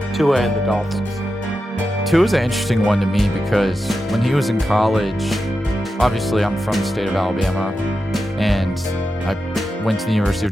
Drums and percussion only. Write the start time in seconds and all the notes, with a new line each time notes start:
3.19 kick, closed hi-hat
3.89 snare, closed hi-hat
4.08 snare
4.60 kick, closed hi-hat
5.31 snare, closed hi-hat
5.66 kick
5.84 snare
6.01 kick, closed hi-hat
6.72 snare, closed hi-hat
7.43 kick, closed hi-hat
8.14 snare, closed hi-hat
8.49 kick
8.84 closed hi-hat
9.55 snare, closed hi-hat
10.26 kick, closed hi-hat